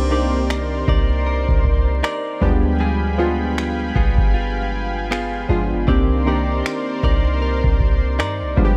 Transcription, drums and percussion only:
0.50 finger snap loud
0.88 kick loud
1.49 kick medium
1.65 kick medium
2.04 finger snap loud
2.42 kick loud
3.58 finger snap loud
3.96 kick medium
4.18 kick medium
5.12 finger snap loud
5.49 kick medium
5.88 kick loud
6.66 finger snap loud
7.03 kick loud
7.64 kick loud
7.80 kick medium
8.20 finger snap loud
8.57 kick loud

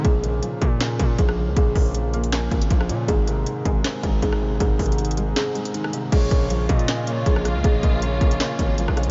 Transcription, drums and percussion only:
0.05 kick loud
0.05 closed hi-hat medium
0.24 closed hi-hat medium
0.43 closed hi-hat medium
0.62 kick loud
0.62 closed hi-hat medium
0.81 snare loud
0.81 clap medium
0.81 closed hi-hat medium
0.99 kick loud
0.99 closed hi-hat medium
1.18 kick medium
1.18 closed hi-hat medium
1.29 cross-stick loud
1.57 kick loud
1.57 closed hi-hat medium
1.75 kick loud
1.75 open hi-hat medium
1.95 closed hi-hat medium
2.14 closed hi-hat soft
2.24 closed hi-hat medium
2.32 snare loud
2.32 clap medium
2.32 closed hi-hat medium
2.51 kick loud
2.51 closed hi-hat soft
2.62 closed hi-hat medium
2.70 kick medium
2.70 closed hi-hat medium
2.81 cross-stick loud
2.89 closed hi-hat medium
3.08 kick loud
3.08 closed hi-hat medium
3.27 closed hi-hat medium
3.46 closed hi-hat medium
3.65 kick loud
3.65 closed hi-hat medium
3.84 snare loud
3.84 clap medium
3.84 closed hi-hat medium
4.03 kick loud
4.03 closed hi-hat medium
4.22 kick medium
4.22 closed hi-hat medium
4.32 cross-stick loud
4.60 kick loud
4.60 closed hi-hat medium
4.79 kick loud
4.79 closed hi-hat soft
4.79 open hi-hat medium
4.86 closed hi-hat soft
4.92 closed hi-hat medium
4.98 closed hi-hat medium
5.05 closed hi-hat medium
5.11 closed hi-hat medium
5.17 closed hi-hat medium
5.36 snare loud
5.36 clap medium
5.36 closed hi-hat medium
5.55 closed hi-hat soft
5.65 closed hi-hat medium
5.74 closed hi-hat medium
5.84 cross-stick loud
5.93 closed hi-hat medium
6.12 kick loud
6.12 closed hi-hat medium
6.12 crash loud
6.31 kick loud
6.31 closed hi-hat medium
6.50 closed hi-hat medium
6.69 kick loud
6.69 closed hi-hat medium
6.79 closed hi-hat soft
6.88 snare loud
6.88 clap medium
6.88 closed hi-hat medium
7.07 closed hi-hat medium
7.26 kick medium
7.26 closed hi-hat medium
7.36 cross-stick loud
7.45 cross-stick medium
7.45 closed hi-hat medium
7.64 kick loud
7.64 closed hi-hat medium
7.83 kick loud
7.83 closed hi-hat medium
8.02 closed hi-hat medium
8.21 kick loud
8.21 closed hi-hat soft
8.31 closed hi-hat medium
8.40 snare loud
8.40 clap medium
8.40 closed hi-hat medium
8.59 kick loud
8.59 closed hi-hat medium
8.78 closed hi-hat medium
8.88 cross-stick loud
8.97 cross-stick medium
8.97 closed hi-hat soft
9.03 closed hi-hat medium

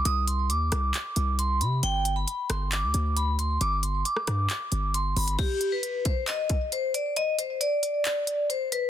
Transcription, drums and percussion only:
0.05 closed hi-hat medium
0.28 closed hi-hat medium
0.50 closed hi-hat medium
0.72 cross-stick loud
0.72 closed hi-hat medium
0.94 clap loud
0.94 closed hi-hat medium
1.16 closed hi-hat medium
1.39 closed hi-hat medium
1.61 closed hi-hat medium
1.83 closed hi-hat medium
2.05 closed hi-hat medium
2.28 closed hi-hat medium
2.50 cross-stick loud
2.50 closed hi-hat medium
2.72 clap loud
2.72 closed hi-hat medium
2.94 closed hi-hat medium
3.17 closed hi-hat medium
3.39 closed hi-hat medium
3.61 closed hi-hat medium
3.83 closed hi-hat medium
4.05 closed hi-hat medium
4.17 cross-stick medium
4.27 cross-stick loud
4.27 closed hi-hat medium
4.50 clap loud
4.50 closed hi-hat medium
4.72 closed hi-hat medium
4.94 closed hi-hat medium
5.17 closed hi-hat medium
5.17 open hi-hat medium
5.28 closed hi-hat medium
5.39 kick loud
5.39 closed hi-hat medium
5.39 crash medium
5.61 closed hi-hat medium
5.83 closed hi-hat medium
6.05 kick medium
6.05 closed hi-hat medium
6.27 clap loud
6.27 closed hi-hat medium
6.49 kick medium
6.49 closed hi-hat medium
6.72 closed hi-hat medium
6.94 closed hi-hat medium
7.16 closed hi-hat medium
7.39 closed hi-hat medium
7.61 closed hi-hat medium
7.83 closed hi-hat medium
8.05 clap loud
8.05 closed hi-hat medium
8.27 closed hi-hat medium
8.50 closed hi-hat medium
8.72 closed hi-hat medium

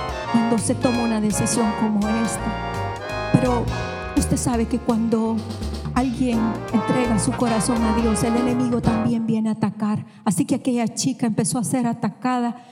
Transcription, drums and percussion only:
0.09 kick medium
0.09 crash medium
0.22 kick soft
0.58 kick soft
0.58 hi-hat pedal medium
0.58 ride medium
0.81 ride medium
0.94 kick soft
0.94 ride medium
1.30 kick soft
1.30 hi-hat pedal medium
1.30 ride medium
1.52 snare loud
1.52 ride medium
2.01 kick soft
2.01 hi-hat pedal medium
2.01 ride medium
2.24 snare medium
2.24 ride medium
2.38 kick soft
2.74 kick soft
2.74 hi-hat pedal medium
2.74 ride medium
2.96 ride medium
3.09 kick soft
3.09 ride medium
3.45 kick soft
3.45 hi-hat pedal medium
3.45 ride medium
3.67 kick loud
3.67 crash loud
4.03 kick medium
4.16 kick soft
4.16 hi-hat pedal medium
4.16 ride medium
4.53 kick soft
4.53 ride medium
4.89 kick soft
4.89 hi-hat pedal medium
4.89 ride medium
5.12 ride medium
5.37 snare medium
5.49 snare medium
5.61 snare medium
5.61 hi-hat pedal medium
5.73 snare medium
5.85 mid tom loud
5.96 kick medium
5.96 crash medium
6.32 kick soft
6.32 hi-hat pedal medium
6.32 ride medium
6.55 ride soft
6.68 kick soft
6.68 ride medium
7.04 kick soft
7.04 hi-hat pedal soft
7.04 ride medium
7.27 ride medium
7.40 kick soft
7.40 ride medium
7.76 kick soft
7.76 hi-hat pedal medium
7.76 ride medium
7.99 kick loud
7.99 crash medium
8.24 snare medium
8.36 snare medium
8.48 hi-hat pedal medium
8.48 mid tom medium
8.60 mid tom medium
8.72 floor tom medium
8.84 kick loud
8.84 snare medium
8.84 crash medium

